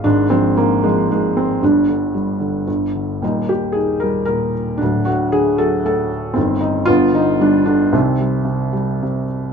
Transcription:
<<
  \new Staff \with { instrumentName = "Felt piano" } { \time 3/4 \key c \minor \tempo 4 = 114 d'8 c'8 bes8 aes8 aes8 c'8 | d'2 r4 | ees'8 g'8 aes'8 bes'8 bes'8 r8 | d'8 fis'8 aes'8 a'8 a'8 r8 |
c'8 ees'8 f'8 ees'8 d'8 d'8 | c'2~ c'8 r8 | }
  \new Staff \with { instrumentName = "Felt piano" } { \clef bass \time 3/4 \key c \minor << { aes4. r4. | g2 r4 | g4. r4. | fis4. r4. |
ees4 b4. r8 | ees2~ ees8 r8 | } \\ { <aes,, aes,>8 f8 aes,8 f8 aes,4 | <g,, g,>8 d8 g8 d8 <g,, g,>8 d8 | <ees,, ees,>8 bes,8 ees8 g8 bes,4 | <d,, d,>8 a,8 d8 fis8 a,4 |
<g,, g,>8 ees8 <g,, g,>8 d8 g8 d8 | <c, c>8 g8 c8 g8 c4 | } >> }
>>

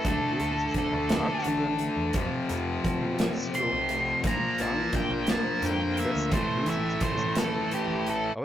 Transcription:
<<
  \new Staff \with { instrumentName = "Lead electric guitar" } { \time 6/8 \key d \major \tempo 4. = 57 a'4 a'4 r4 | r2 c'''4 | bes''8 a''8 g''8 a''8 g''8 e''8 | c''8 e''8 c''8 a'8 g'8 a'8 | }
  \new Staff \with { instrumentName = "Clean electric guitar" } { \time 6/8 \key d \major d8 a8 d'8 a8 d8 a8 | f,8 a8 c'8 a8 f8 a8 | bes,8 bes8 d'8 bes8 d8 bes8 | a,8 a8 cis'8 a8 e8 a8 | }
  \new Staff \with { instrumentName = "Distorted electric guitar" } { \time 6/8 \key d \major r2. | r2. | r2. | <a, e a cis' e'>4. <a, e a cis' e'>4. | }
  \new Staff \with { instrumentName = "Distorted electric guitar" } { \clef bass \time 6/8 \key d \major <d a d'>2. | <f, c f>2. | <bes, f bes>2. | <a, e a>2. | }
  \new Staff \with { instrumentName = "Picked electric bass" } { \clef bass \time 6/8 \key d \major d,16 r16 d,8 r16 d,8 r16 a,,8. e,16 | f,16 r16 f,8 r16 f8 r8 b,,8. | bes,,16 r16 bes,,8 r16 bes,,8 r16 f,8. d,16 | a,,16 r16 a,,8 r16 a,8 r8 a,,8. | }
  \new DrumStaff \with { instrumentName = "Drums" } \drummode { \time 6/8 <hh bd>8 hh8 <hh bd>8 <hh sn>8 hh8 hh8 | <hh bd>8 hh8 <hh bd>8 <hh sn>8 hh8 hh8 | <hh bd>8 hh8 <hh bd>8 <hh sn>8 hh8 hh8 | <hh bd>8 hh8 <hh bd>8 <hh sn>8 hh8 hh8 | }
>>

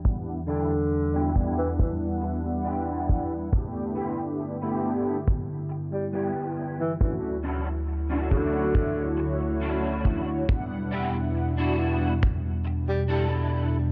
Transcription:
<<
  \new Staff \with { instrumentName = "Clean electric guitar" } { \time 4/4 \key e \dorian \tempo 4 = 69 r8 <d' e' g'>16 r8 <d' e' g'>8. r4 <d' e' g'>8. r16 | r8 <b e' g'>16 r8 <b e' g'>8. r4 <b e' g'>8. r16 | r8 <cis' d' e' fis'>16 r8 <cis' d' e' fis'>8. r4 <cis' d' e' fis'>8. r16 | r8 <d' e' g'>16 r8 <d' e' fis'>8. r4 <d' e' a'>8. r16 | }
  \new Staff \with { instrumentName = "Analog polysynth" } { \time 4/4 \key e \dorian <g b d' e' fis''>8 r8. <g b d' e' fis'>16 <g b d' e' fis''>4~ <g b d' e' fis''>16 <g b d' e' fis''>4~ <g b d' e' fis''>16 | <a b d' e' g'>4~ <a b d' e' g'>16 <a b d' e' g'>16 <a b d' e' g'>8 r2 | <a cis' d' e' fis'>8 r8. <a cis' d' e' fis'>16 <d a e' fis' cis''>2~ <d a e' fis' cis''>8 | <g b d' e' fis''>4~ <g b d' e' fis''>16 <g b d' e' fis'>16 <g b d' e' fis''>8 r2 | }
  \new Staff \with { instrumentName = "Ambient pad" } { \clef bass \time 4/4 \key e \dorian << { d'1 | e'1~ | e'1 | d'1 | } \\ { <e, e g>1 | <g, d b>1 | <d, fis>1 | <e, b, g>1 | } >> }
  \new Staff \with { instrumentName = "Tenor saxophone" } { \clef bass \time 4/4 \key e \dorian r8 d4 r16 e16 e16 r4. r16 | r2 r8. g16 g16 r8 e16 | e16 r4 r16 d4 r4. | r2 r8. g16 g16 r8. | }
  \new DrumStaff \with { instrumentName = "Drums" } \drummode { \time 4/4 bd4 r8 bd8 bd4 r8 bd8 | bd4 r4 bd4 r4 | bd4 r8 bd8 bd4 r8 bd8 | bd4 r4 bd4 r4 | }
>>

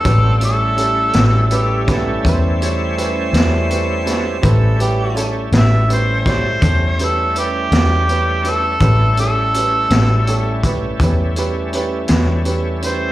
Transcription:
<<
  \new Staff \with { instrumentName = "Harmonica" } { \time 12/8 \key a \mixolydian \tempo 4. = 55 a'8 a'2 r2. r8 | r4. e''8 c''8 c''4 a'8 g'4. a'8~ | a'8 a'2 r2. c''8 | }
  \new Staff \with { instrumentName = "Harmonica" } { \time 12/8 \key a \mixolydian r2 g'8 a'8 c''2. | a'8 g'8. r1 r8. | r1. | }
  \new Staff \with { instrumentName = "Upright piano" } { \time 12/8 \key a \mixolydian <cis' g' b'>8 <cis' g' cis''>8 <cis' g' a'>8 <cis' g' b'>8 <cis' g' b'>8 <cis' g' b'>8 <cis' g' b'>8 <cis' g' cis''>8 <cis' g' b'>8 <cis' g' b'>8 <cis' g' b'>8 <cis' g' b'>8 | <cis' g' b'>8 <cis' g' b'>8 <cis' g' a'>8 <cis' g' b'>8 <cis' g' b'>8 <cis' g' cis''>8 <cis' g' a'>8 <cis' g' b'>8 <cis' g' b'>8 <cis' g' b'>8 <cis' g' b'>8 <cis' g' b'>8 | <cis' g' b'>8 <cis' g' a'>8 <cis' g' b'>8 <cis' g' b'>8 <cis' g' a'>8 <cis' g' b'>8 <cis' g' b'>8 <cis' g' b'>8 <cis' g' b'>8 <cis' g' b'>8 <cis' g' b'>8 <cis' g' b'>8 | }
  \new Staff \with { instrumentName = "Tonewheel organ" } { \time 12/8 \key a \mixolydian <g c' d' f'>8 <g a cis' e'>1~ <g a cis' e'>4. | <g a cis' e'>1. | <g a cis' e'>1. | }
  \new Staff \with { instrumentName = "Fingered electric bass" } { \clef bass \time 12/8 \key a \mixolydian a,,4. a,,4. e,4. e,4. | a,,4. a,,4. e,4. e,4. | a,,4. a,,4. e,4. e,4. | }
  \new DrumStaff \with { instrumentName = "Drums" } \drummode { \time 12/8 <hh bd>8 hh8 hh8 <hh sn>8 hh8 <hh bd sn>8 <hh bd>8 hh8 hh8 <hh sn>8 hh8 <hh sn>8 | <hh bd>8 hh8 hh8 <hh sn>8 hh8 <hh bd sn>8 <hh bd>8 hh8 hh8 <hh sn>8 hh8 hh8 | <hh bd>8 hh8 hh8 <hh sn>8 hh8 <hh bd>8 <hh bd>8 hh8 hh8 <hh sn>8 hh8 hh8 | }
>>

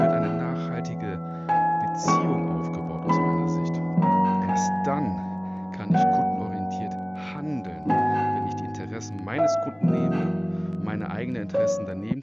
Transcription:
<<
  \new Staff \with { instrumentName = "Felt piano" } { \time 4/4 \key fis \mixolydian \tempo 4 = 61 e''4. gis''8 cis'''4 b''4 | ais''8 gis''4. fis''2 | gis''4. e''8 dis''4. cis''8 | }
  \new Staff \with { instrumentName = "Felt piano" } { \time 4/4 \key fis \mixolydian <e, gis b cis'>2 <e, gis b cis'>4 <e, gis b cis'>4 | <fis, fis ais cis'>2 <fis, fis ais cis'>2 | <gis, dis b fis'>2 <fis, e ais fis'>2 | }
>>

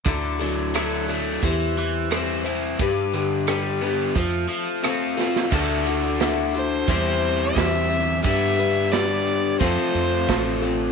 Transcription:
<<
  \new Staff \with { instrumentName = "Fiddle" } { \time 4/4 \key g \major \tempo 4 = 88 r1 | r1 | r4. c''4. e''4 | e''4 d''4 c''4. r8 | }
  \new Staff \with { instrumentName = "Steel-string acoustic guitar" } { \time 4/4 \key g \major <d fis a d' e' a'>8 <a d' e' a'>8 <d fis a d' e' a'>8 <a d' e' a'>8 <g c' e' c''>4 <e g c' e' c''>8 <c' e' c''>8 | <g d' g' b'>8 <d' g' b'>8 <g d' g' b'>8 <d' g' b'>8 <a c' f' a'>4 <f a c' f' a'>8 <c' f' a'>8 | <d a e' fis' a'>8 <e' fis' a'>8 <a e' fis' a'>8 <e' fis' a'>8 <e g c' e' c''>4 <g c' e' c''>8 <c' e' c''>8 | <g d' g' b'>8 <d' g' b'>8 <g d' g' b'>4 <f a c' f' a'>4 <a c' f' a'>8 <c' f' a'>8 | }
  \new Staff \with { instrumentName = "Overdriven electric guitar" } { \time 4/4 \key g \major d8 fis8 fis8 a8 e8 e8 c'8 e'8 | g,8 d8 g8 b8 f8 f8 c'8 f'8 | <d d' fis' a'>2 <e, e g c' g' c''>2 | <g b d' b'>2 <f a c' f' a'>2 | }
  \new Staff \with { instrumentName = "Fingered electric bass" } { \clef bass \time 4/4 \key g \major d,2 e,2 | g,2 f,8 r4. | d,2 e,4 e,4 | g,2 f,16 r16 f,8 a,,4 | }
  \new DrumStaff \with { instrumentName = "Drums" } \drummode { \time 4/4 <hh bd>8 hh8 <hh ss>8 hh8 <hh bd>8 hh8 <hh ss>8 hh8 | <hh bd>8 hh8 <hh ss>8 hh8 <hh bd>8 hh8 <hh ss>8 sn16 sn16 | <cymc bd>8 hh8 <hh sn>8 hh8 <hh bd>8 hh8 <hh bd sn>8 hh8 | <hh bd>8 hh8 <hh sn>8 hh8 <hh bd>8 hh8 <hh bd sn>8 hh8 | }
>>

